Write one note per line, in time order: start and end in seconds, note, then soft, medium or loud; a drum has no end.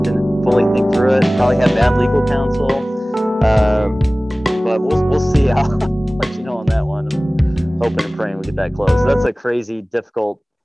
0.00 0.50 G1 loud
0.00 0.36 G3 medium
0.00 0.36 A3 medium
0.00 0.37 B3 medium
0.00 0.38 D4 medium
0.00 0.39 F#4 medium
0.05 closed hi-hat medium
0.47 0.96 A1 medium
0.47 1.55 G3 medium
0.47 1.56 A3 medium
0.47 1.57 B3 medium
0.51 1.57 D4 medium
0.51 0.96 G4 medium
0.51 closed hi-hat medium
0.77 closed hi-hat soft
0.93 1.35 G2 loud
0.93 1.21 D5 soft
0.93 1.21 F#5 medium
0.93 finger snap medium
0.93 closed hi-hat medium
1.22 1.37 E5 medium
1.22 snare medium
1.38 1.79 G1 medium
1.38 1.65 B4 medium
1.38 1.65 D5 medium
1.38 open hi-hat soft
1.66 2.08 G4 medium
1.66 1.80 B4 medium
1.66 snare medium
1.66 closed hi-hat soft
1.81 2.66 G1 loud
1.81 3.10 F#3 medium
1.81 3.11 A3 medium
1.81 3.11 B3 loud
1.81 3.18 B4 loud
1.81 kick loud
1.81 closed hi-hat loud
2.27 closed hi-hat medium
2.54 closed hi-hat soft
2.69 finger snap medium
2.69 cross-stick loud
2.69 closed hi-hat medium
3.14 3.58 A3 medium
3.14 4.42 A4 medium
3.14 closed hi-hat medium
3.41 3.57 A1 loud
3.41 kick medium
3.57 3.99 B1 loud
3.57 4.47 F#3 medium
3.57 5.31 A3 soft
3.57 5.32 D4 medium
3.57 kick medium
3.57 closed hi-hat medium
4.01 4.43 B1 medium
4.01 kick medium
4.01 closed hi-hat medium
4.30 cross-stick soft
4.30 closed hi-hat soft
4.46 4.89 F#3 medium
4.46 4.88 F#4 medium
4.46 finger snap medium
4.46 cross-stick loud
4.46 closed hi-hat medium
4.91 5.32 F#1 loud
4.91 5.35 F#3 medium
4.91 7.51 F#4 medium
4.91 closed hi-hat medium
5.35 6.19 G1 loud
5.35 5.99 F#3 medium
5.35 5.99 A3 medium
5.35 5.99 B3 medium
5.35 kick loud
5.35 closed hi-hat loud
5.80 closed hi-hat medium
6.07 closed hi-hat soft
6.22 finger snap medium
6.22 cross-stick medium
6.22 closed hi-hat medium
6.67 7.51 D2 loud
6.67 kick loud
6.67 closed hi-hat medium
7.11 8.40 E3 medium
7.11 8.40 G3 medium
7.11 8.41 C4 medium
7.11 closed hi-hat medium
7.39 kick medium
7.56 7.97 E2 loud
7.56 closed hi-hat medium
7.84 cross-stick soft
7.84 closed hi-hat soft
7.99 finger snap medium
7.99 cross-stick loud
7.99 closed hi-hat medium
8.44 8.85 F#1 medium
8.44 closed hi-hat medium
8.88 9.27 G1 loud
8.88 9.27 F#3 medium
8.88 9.27 A3 medium
8.88 9.27 B3 loud
8.88 9.27 B4 loud
8.88 kick loud
8.88 closed hi-hat loud